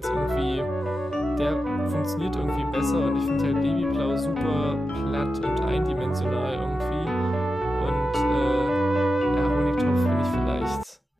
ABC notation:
X:1
M:5/4
L:1/16
Q:1/4=111
K:Bdor
V:1 name="Flugelhorn"
B d e f d c B c d e d c B d c B A G F A | G B c G c B A e c d e c G6 z2 | D E F C D F A G F4 A6 B2- | B12- B2 E4 F2 |]
V:2 name="Grand piano"
A2 F2 D2 D2 F2 D2 B,2 D2 F2 A2 | G2 E2 C2 C2 E2 C2 B,2 C2 E2 G2 | A2 F2 D2 D2 F2 D2 B,2 D2 F2 A2 | A2 F2 D2 D2 F2 D2 B,2 D2 F2 A2 |]
V:3 name="Vibraphone"
F8 D12 | C4 C12 E4 | F16- F4 | D8 D4 B,6 z2 |]
V:4 name="Double bass" clef=bass
B,,,4 F,,4 B,,,4 F,,4 B,,,4 | C,,4 G,,,4 C,,4 G,,,4 C,,4 | B,,,4 F,,4 B,,,4 F,,4 B,,,4 | B,,,4 F,,4 B,,,4 F,,4 B,,,2 C,,2 |]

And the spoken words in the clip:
es irgendwie, der funktioniert irgendwie besser und ich finde halt Babyblau super platt und eindimensional irgendwie und äh, ja, Honigtopf finde ich vielleicht